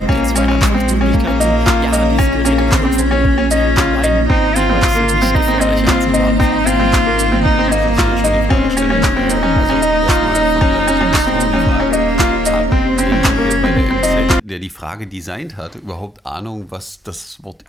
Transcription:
Already playing: ambient pad F4 G#4
0.09 sub bass A#1, cello A#3, ambient pad A#3 C#4 C#5, grand piano C#4, kick
0.35 cello G#3, grand piano C#4, shaker
0.48 grand piano C#4
0.62 kick, clap
0.74 grand piano C4
0.88 shaker
1.01 grand piano C#4
1.13 cello A#3, kick
1.27 grand piano C#4
1.40 grand piano D#4, shaker
1.66 grand piano F4, kick, clap
1.92 grand piano D#4, shaker
2.19 grand piano C#4, cello C#4, kick
2.45 cello A#3, grand piano C#4, shaker
2.58 grand piano C#4
2.71 cello C4, kick, clap
2.85 grand piano C4
2.98 cello C#4, shaker
3.11 grand piano C#4
3.25 kick
3.38 grand piano C#4
3.50 cello C#4, grand piano D#4, shaker
3.77 grand piano F4, kick, clap
4.04 grand piano D#4, shaker
4.29 sub bass G#1, grand piano C4, ambient pad C4 D#4 C5, cello D#4, kick
4.55 grand piano C4, cello F4, shaker
4.69 grand piano C4, mid tom
4.82 kick, clap
4.95 grand piano A#3
5.09 shaker
5.22 grand piano C4, mid tom
5.34 cello D#4, kick
5.48 grand piano C4
5.60 cello C4, grand piano D#4, shaker
5.87 grand piano F4, kick, clap
6.14 grand piano D#4, shaker
6.39 grand piano C4, cello D#4, ambient pad A#4, kick
6.66 grand piano C4, cello F4, shaker
6.80 grand piano C4, mid tom
6.93 kick, clap
7.06 grand piano A#3
7.19 shaker
7.32 grand piano C4, mid tom
7.44 cello D#4, kick
7.59 grand piano C4
7.71 cello A#3, grand piano D#4, shaker
7.98 grand piano F4, kick, clap
8.24 grand piano D#4, shaker
8.49 sub bass D#1, cello C4, grand piano C#4, ambient pad C#4 D#4 G4 C#5, kick
8.76 cello C#4, grand piano C#4, shaker
8.90 grand piano C#4, mid tom
9.03 kick, clap
9.16 grand piano C4
9.28 cello D#4, shaker
9.43 grand piano C#4, mid tom
9.56 kick
9.69 grand piano C#4
9.82 grand piano D#4, shaker
10.09 grand piano F4, kick, clap
10.35 grand piano D#4, shaker
10.61 grand piano C#4, kick
10.87 grand piano C#4, shaker
11.01 grand piano C#4, mid tom
11.14 kick, clap
11.27 grand piano C4
11.40 shaker
11.53 grand piano C#4, mid tom
11.67 kick
11.80 grand piano C#4
11.91 cello A#3, grand piano D#4, shaker
12.19 grand piano F4, kick, clap
12.45 grand piano D#4, shaker
12.71 sub bass F1, ambient pad G#3 F4 C5, cello C4, grand piano C4, kick
12.97 grand piano C4, cello C#4, shaker
13.11 grand piano C4, mid tom
13.24 kick, clap
13.37 grand piano A#3
13.51 shaker
13.64 grand piano C4, mid tom
13.76 cello C4, kick
13.90 grand piano C4
14.03 grand piano D#4, shaker
14.30 grand piano F4, kick, clap

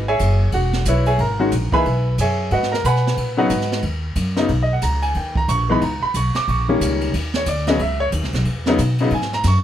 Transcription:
Already playing: upright bass G#1
0.08 grand piano G#4 C#5 E5 G#5
0.19 upright bass F#1, kick, hi-hat pedal, ride
0.52 upright bass E1, grand piano F#4 F#5, kick, ride
0.73 snare
0.85 upright bass B1, grand piano E4 C#5 E5, kick, hi-hat pedal, ride
0.89 grand piano B4
1.06 grand piano G#4 C#5 E5 G#5, ride
1.18 upright bass G#1, grand piano A#4 A#5, kick, ride
1.39 grand piano D#3 G#3 C#4 F#4
1.52 upright bass A#1, kick, hi-hat pedal, ride
1.72 grand piano E3 A#3 D#4 G#4 B4 E5 G#5 B5, muted upright bass stroke, kick, ride
1.85 upright bass B1, kick, ride
2.18 upright bass F#2, grand piano G#4 C#5 E5 G#5, kick, hi-hat pedal, ride
2.51 upright bass G#2, grand piano F#4 B4 D#5 F#5, kick, ride
2.63 snare
2.72 grand piano A#4 A#5, snare
2.84 upright bass B2, grand piano B4 F#5 G#5 B5, kick, hi-hat pedal, ride
2.96 snare
3.07 snare
3.17 upright bass A#2, kick, ride
3.37 grand piano C#3 F#3 B3 D#4 F#4 B4 D#5 F#5
3.50 upright bass G#2, kick, hi-hat pedal, ride
3.61 snare
3.72 snare
3.82 upright bass D#2, kick, ride
4.16 upright bass F#2, kick, hi-hat pedal, ride
4.37 grand piano C#3 F#3 B3 D#4, snare
4.49 upright bass B1, kick, ride
4.63 grand piano D#5
4.73 grand piano F#5
4.82 upright bass C#2, grand piano A#5, kick, hi-hat pedal, ride
5.02 grand piano G#5, ride
5.14 upright bass D#2, grand piano G5, kick, ride
5.36 grand piano A#5, kick
5.48 upright bass A#1, grand piano C#6, kick, hi-hat pedal, ride
5.69 grand piano E3 G#3 B3 D#4 B5
5.81 upright bass C#2, grand piano A#5, kick, ride
6.03 grand piano B5, muted upright bass stroke
6.14 upright bass B1, grand piano C#6, kick, hi-hat pedal, ride
6.34 grand piano D6, snare, ride
6.48 upright bass A#1, grand piano C#6, kick, ride
6.69 grand piano D#3 G3 A#3 C#4
6.81 upright bass C#2, kick, hi-hat pedal, ride
7.01 ride
7.14 upright bass D#2, kick, ride
7.34 grand piano C#5, snare
7.46 upright bass D2, grand piano D5, kick, hi-hat pedal, ride
7.67 grand piano C#3 F#3 B3 C#4 D#5, snare, ride
7.79 upright bass C#2, grand piano E5, kick, ride
8.00 grand piano C#5
8.12 upright bass D#2, kick, hi-hat pedal, ride
8.22 upright bass C#2, snare
8.33 upright bass B1, snare, ride
8.45 upright bass E2, kick, ride
8.66 grand piano C#3 F#3 B3 D#4, snare
8.78 upright bass B2, kick, hi-hat pedal, ride
8.98 grand piano C#3 F#3 B3 D#4, ride
9.10 upright bass G#2, grand piano G#5, kick, ride
9.22 snare
9.33 grand piano A#5, snare
9.43 upright bass F#2, kick, snare, hi-hat pedal, ride
9.48 grand piano C#6

